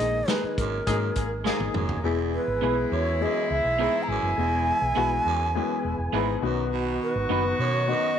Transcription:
Already playing: G#2 D#3 A#3 G#4 D#5
0.00 A#1 G#3 A#3 D#4 G#4, closed hi-hat
0.28 G#3 A#3 D#4 G#4 B4, snare, closed hi-hat
0.43 muted fingered electric bass stroke
0.58 G#1 F#2 A#4, kick, closed hi-hat
0.86 F#2 G#2 G#3 A#3 D#4 G#4, kick, closed hi-hat
1.16 G#1 A#3 D#4 G#4, kick, closed hi-hat
1.44 G#2 G#3 A#3 D#4 G#4, snare
1.60 G#1, high tom
1.74 F1 F#2, mid tom
1.89 floor tom
2.03 E1 E2 E3 G#3 B3 E4 G#4
2.35 B4
2.47 G#1
2.61 B1 G#3 B3 E4 G#4 B4
2.92 E2 F#2 C#5
3.20 F#2 G#3 B3 E4 G#4 D#5
3.46 D#5
3.50 C#2 E5
3.64 B1
3.79 G#2 G#3 B3 E4 G#4 B4
4.03 A#5
4.08 G#1 F#2 G#5
4.22 F#1
4.37 E1 E2 G#3 B3 E4 G#4
4.82 B1
4.95 B1 G#3 B3 E4 F#4 G#4 B4
5.26 E2 F#2
5.55 F#2 G#3 B3 E4 B4
5.84 E1
5.98 E1
6.13 G#1 G#2 G#3 B3 E4 G#4 B4
6.42 B1 F#2 D#3 B3 D#4 F#4 B4
6.72 B2
7.03 B4
7.16 G#1
7.29 F#1 B3 D#4 F#4 B4
7.59 F#2 B2 C#5
7.87 F#2 B3 D#4 F#4 B4 D#5

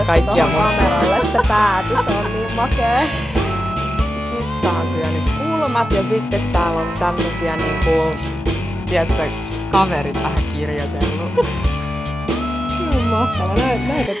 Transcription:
Already playing: G#1
0.00 C5
0.16 B1 G4, muted overdriven electric guitar stroke, kick, high tom
0.36 E3 B3 D4 G#4, high tom
0.41 E4
0.56 B1
0.63 D#4
0.68 E3 B3 D4 G#4
0.80 D2 G#3 B3 D4 E4 B4, kick, mid tom
0.84 D4
1.00 muted overdriven electric guitar stroke, snare
1.05 E4
1.21 D2 G4, snare
1.44 A1 A2 E3 A4, kick, crash
1.84 A1, snare, closed hi-hat
2.07 A1 A2 F#3 C#5, snare, closed hi-hat
2.48 A1 A2 F#3, closed hi-hat
2.71 C#2 A2 E3 C#5, kick, snare, closed hi-hat
3.12 C#2, snare, closed hi-hat
3.35 G1 A2 F#3 A3 C#4 E4 G4 E5, kick, snare, closed hi-hat
3.76 C#2 A2 F#3, snare, closed hi-hat
3.99 D2 D3 A3 D5, kick, closed hi-hat
4.40 D2 C5, closed hi-hat
4.62 F#2 D3 A3 B3 C4 D4 F#4, snare, closed hi-hat
5.03 F#2 D3 B3, closed hi-hat
5.26 A2 D3 A3 A4, kick, snare, closed hi-hat
5.67 A2, closed hi-hat
5.90 C3 D3 B3, kick, snare, closed hi-hat
6.31 G#1 D3 E3 B3, snare, closed hi-hat
6.53 A1 A2 E3 A3 C#4 E4 G4, kick, closed hi-hat
6.78 C4
6.95 A1 G4, closed hi-hat
7.17 A1 A2 F#3 E4, snare, closed hi-hat
7.58 A1 A2 F#3 A3 C#4 E4 F#4, closed hi-hat
7.81 C#2 A2 E3, kick, snare, closed hi-hat
8.20 C#2, snare, closed hi-hat
8.46 G1 A2 F#3, kick, snare, closed hi-hat
8.85 G1 A2 F#3, snare, closed hi-hat
9.09 A1 A2 E3 A3 C#4 E4 G4, kick, closed hi-hat
9.49 A1, snare, closed hi-hat
9.72 C#2 A2 F#3, snare, closed hi-hat
10.13 C#2 A2 F#3 A3 C#4 E4 G4, closed hi-hat
10.37 E2 A2 E3, kick, snare, closed hi-hat
10.78 E2, snare, closed hi-hat
11.01 G2 A2 F#3, kick, snare, closed hi-hat
11.33 B4
11.42 C#2 A2 F#3 C5, snare
11.57 floor tom
11.64 D2 D3 A3 D5, kick, closed hi-hat
12.05 D2, closed hi-hat
12.28 D2 D3 B3 E5, snare, closed hi-hat
12.69 D2 D3 B3, closed hi-hat
12.92 F#2 D3 A3 E5, kick, closed hi-hat
13.33 F#2, closed hi-hat
13.40 D5
13.56 C2 D3 B3 F#5, kick, snare, closed hi-hat
13.97 C2 D3 B3, closed hi-hat

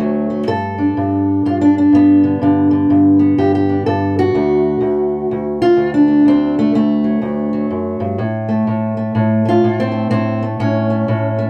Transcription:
Already playing: A3
0.00 D2 F#3
0.30 A3
0.47 G2 A4
0.78 D4
0.97 G2
1.45 G2 F4
1.61 D4
1.78 D4
1.92 G2 B3
2.24 D3
2.42 G2 D3
2.71 D3
2.90 G2
3.19 B3
3.38 G2 G4
3.55 G4
3.69 D4
3.86 G2 A4
4.19 F#4
4.35 D2 A3
4.81 D2
5.31 D2
5.62 F4
5.77 D2
5.94 D4
6.08 A3
6.25 D2 C4
6.59 A3
6.74 D2 A3
7.04 F#3
7.22 D2
7.53 F#3
7.70 F#2
8.00 G2
8.18 A2
8.49 A3
8.67 A2
8.97 A3
9.15 A2
9.45 A3 F4
9.63 A2 A3
9.80 C4
9.92 A3
10.10 A2 C4
10.42 A3
10.60 A2 C#4
10.90 A3
11.08 A2
11.39 A3

